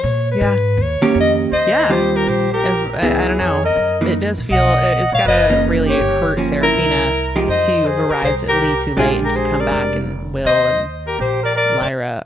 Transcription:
X:1
M:4/4
L:1/8
Q:"Swing" 1/4=161
K:Ebmix
V:1 name="Soprano saxophone"
d _c3 d2 e z | [K:Eb] e2 c B c B2 z | A2 _d e2 z3 | ^f3 =f ^d2 z ^c- |
^c2 z B4 z | e2 c B c B2 z | A B c d2 z3 | e2 z B c d d e |]
V:2 name="Trumpet"
z8 | [K:Eb] c2 G G G G2 z | _F2 A B2 z3 | ^d3 ^c =B2 z G- |
G2 z _F4 z | c2 A G A G2 z | F G A B2 z3 | c2 z G G B B _d |]
V:3 name="Hollow-body jazz guitar"
z4 z [E,B,DG]3 | [K:Eb] z2 [E,G,CF]3 z3 | [_F,_CE] z4 [F,B,E] z2 | z4 z [^D,^A,^C]3 |
z2 [F,B,_D]2 z3 [F,^G,^D=G] | z8 | [A,DG]4- [A,DG] z3 | z8 |]
V:4 name="Upright bass" clef=bass
B,,2 A,,2 E,, z F,,2 | [K:Eb] E,,4 B,,,4 | _D,,2 F,,2 _G,,3 B,,, | =B,,,3 ^A,,, ^F,,,4 |
G,,,4 C,,4 | F,,3 z C,,4 | B,,,4 F,,,4 | E,,4 B,,,3 _G,,, |]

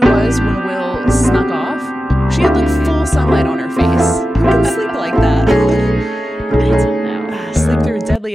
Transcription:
X:1
M:4/4
L:1/16
Q:"Swing 16ths" 1/4=88
K:Am
V:1 name="Upright piano"
[B,CDG]6 [B,CDG] [B,CD^FG]6- [B,CDFG] [CE=FG]2- | [CEFG]3 [CEFG]3 [CEFA] [CEFA]3 [CEFG]4 [CEFA]2 | [A,^C^D^G]6 [A,CDG] [A,CDG]8 z |]
V:2 name="Fretless electric bass" clef=bass
A,,,3 z3 A,,,2 z4 C,,2 D,,2- | D,,2 D,,2 z2 E,,2 z A,,,2 z3 A,,,2 | B,,,3 z3 B,,,2 z4 ^D,,2 z D,, |]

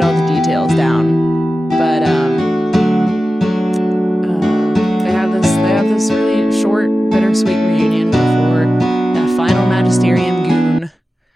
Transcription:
X:1
M:4/4
L:1/8
Q:"Swing 16ths" 1/4=89
K:Bm
V:1 name="Steel-string acoustic guitar"
[E,B,EG] [B,EG] [E,B,EG]3 [B,EG] [E,B,EG] [A,DF] | [D,F,A,DF] [A,DF] [F,A,DF]3 [A,DF] [F,A,DF] [A,DF] | [A,,E,A,CEA] [A,CEA] [A,CEA]3 [A,CEA] [A,CEA] [A,CEA] | [B,,F,B,DF]2 [F,B,DF] [B,DF] [B,,F,B,DF]2 [F,B,DF] [E,B,D^G] |]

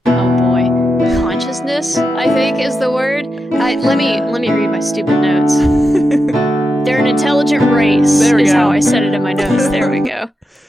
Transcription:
X:1
M:4/4
L:1/8
Q:"Swing 16ths" 1/4=95
K:Amix
V:1 name="Nylon-string guitar"
[E,,B,,E,G,B,E]3 [E,G,B,E] [E,G,B,E]2 [E,G,B,E] [E,A,CE]- | [E,A,CE]3 [A,CE] [E,A,CE]2 [E,A,CE]2 | [D,A,DF]4 [D,A,DF]2 [D,A,DF]2 | [G,,D,G,B,DG]4 [G,B,DG]2 [G,B,DG]2 |]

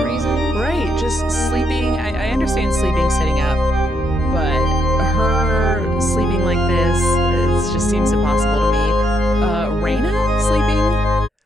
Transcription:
X:1
M:3/4
L:1/16
Q:1/4=96
K:Eb
V:1 name="Pipe organ"
[E,,e] [EG] [Db] [Ee] [B,b] [EG] b [Ee] [B,g] [EG] b [Ee] | [K:Cm] C,, G,, C G c e c g c e c G | E,, E, C G c g c g c g c G | F,, C, C A c f c a c f c A |
A,, A, C A c f c a c f c A | [K:Ab] A,, E, C A c e c a c e c A |]
V:2 name="Pipe organ" clef=bass
E,,,12 | [K:Cm] C,,,12 | E,,,12 | F,,,12 |
A,,,12 | [K:Ab] A,,,12 |]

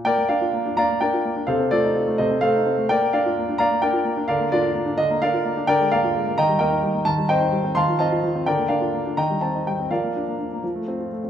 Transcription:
X:1
M:6/8
L:1/16
Q:3/8=85
K:Bb
V:1 name="Grand piano"
[Bdg]2 [Bdf]4 [dfb]2 [Bdg]4 | [Acf]2 [FAd]4 [Ace]2 [Acf]4 | [Bdg]2 [Bdf]4 [dfb]2 [Bdg]4 | [Bdf]2 [FBd]4 e2 [Bdf]4 |
[Bdg]2 [Bdf]4 [egb]2 [Beg]4 | a2 [ceg]4 [fac']2 [efa]4 | [Bdg]2 [Bdf]4 [egb]2 a2 g2 | [Bdf]8- [Bdf]2 z2 |]
V:2 name="Grand piano"
B, B, D F B, D B, B, D F B, D | C, C A, E C A, C, C A, E C A, | B, B, D F B, D B, B, D F B, D | D, B, D F B, D D, B, D F B, D |
D, _A, B, F A, B, E, G, B, E G, B, | E, G, C E G, C E, F, C F F, C | D, B, D F B, D E, G, C E G, C | F, B, D B, D B, F, A, C F A, C |]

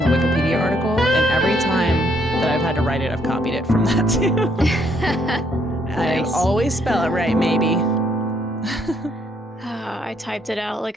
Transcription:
X:1
M:4/4
L:1/8
Q:"Swing" 1/4=132
K:Am
V:1 name="Soprano saxophone"
c d2 z c2 A A- | A6 z2 | z8 | z8 |
z8 | z8 |]
V:2 name="Grand piano"
[E,,,E,,]2 [A,B,CG] z E,,,2 [A,B,CG] z | E,,,2 [A,B,CG] z E,,,2 [A,B,CG] z | [A,,,A,,]2 [A,B,CG] z [E,,,E,,]2 [A,B,CG] z | E,,,2 [A,B,CG] z E,,,2 [A,B,CG] z |
[A,,A,B,CG]8- | [A,,A,B,CG]8 |]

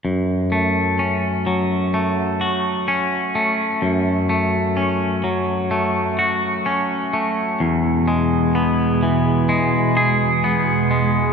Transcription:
X:1
M:4/4
L:1/8
Q:1/4=64
K:F#m
V:1 name="Clean electric guitar"
F,, A, C F, A, F C A, | F,, A, C F, A, F C A, | E,, G, B, E, G, G B, G, |]
V:2 name="Ambient pad" clef=bass
z8 | z8 | [E,,B,,G,]8 |]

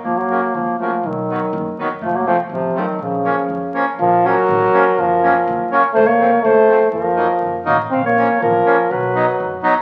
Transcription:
X:1
M:2/4
L:1/16
Q:1/4=122
K:Bbm
V:1 name="Clarinet"
B, B,3 B,2 =A,2 | ^F,6 z2 | =A, B, A,2 F,2 G,2 | F,6 z2 |
B2 B6 | B6 z2 | c d3 c4 | B6 z2 |
f d3 B4 | =B6 z2 |]
V:2 name="Accordion"
z2 [D,G,B,]2 z2 [D,G,B,]2 | z2 [^D,^F,=B,]2 z2 [D,F,B,]2 | z2 [F,=A,C]2 z2 [F,A,C]2 | z2 [F,B,D]2 z2 [F,B,D]2 |
z2 [F,B,D]2 z2 [F,B,D]2 | z2 [G,B,D]2 z2 [G,B,D]2 | z2 [F,=A,C]2 z2 [F,A,C]2 | z2 [G,B,E]2 z2 [G,B,E]2 |
z2 [F,B,D]2 z2 [F,B,D]2 | z2 [^F,=B,^D]2 z2 [F,B,D]2 |]
V:3 name="Euphonium" clef=bass
F, G,3 F,2 F,2 | ^D,6 z2 | F, G, F,2 C,2 E,2 | D,6 z2 |
F,2 G,6 | F,6 z2 | =A, B,3 A,4 | F,6 z2 |
C B,3 F,4 | ^F,6 z2 |]
V:4 name="Upright bass" clef=bass
G,,,4 D,,2 z2 | =B,,,4 ^F,,,2 z2 | F,,,4 =A,,,2 z2 | B,,,4 F,,2 z2 |
B,,,4 =A,,,2 z2 | G,,,4 G,,,2 z2 | F,,,4 D,,2 z2 | G,,,4 G,,,2 =A,,,2 |
B,,,4 =A,,,2 z2 | =B,,,4 ^F,,2 z2 |]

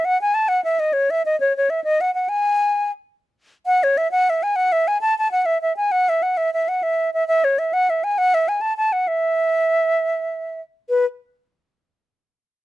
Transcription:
X:1
M:12/8
L:1/16
Q:3/8=133
K:E
V:1 name="Flute"
f2 g2 a2 f2 e2 d2 c2 e2 d2 c2 c2 e2 | d2 f2 f2 g8 z8 z2 | f2 c2 e2 f2 e2 g2 f2 e2 g2 a2 a2 f3/2 f/2 | e2 e2 g2 f2 e2 f2 e2 e2 f2 e4 e2 |
e2 c2 e2 f2 e2 g2 f2 e2 g2 a2 a2 f2 | e16- e4 z4 | B2 z16 z6 |]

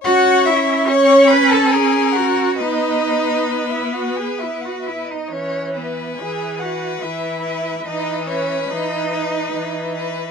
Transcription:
X:1
M:3/4
L:1/16
Q:1/4=71
K:Bmix
V:1 name="Violin"
f2 e2 c'2 b a g2 f2 | d4- d e f g e f e d | c2 B2 g2 f2 e4 | d2 c2 d6 z2 |]
V:2 name="Violin"
c4 c2 B2 ^A4 | B12 | z2 B4 B4 B2 | B2 B4 B4 B2 |]
V:3 name="Cello"
F2 E2 c2 B A G2 F2 | D4- D E F G E F E D | C2 B,2 G2 F2 E4 | D2 C2 D6 z2 |]
V:4 name="Viola" clef=bass
C12 | B,12 | E,4 E,4 E,4 | E,4 E,4 E,4 |]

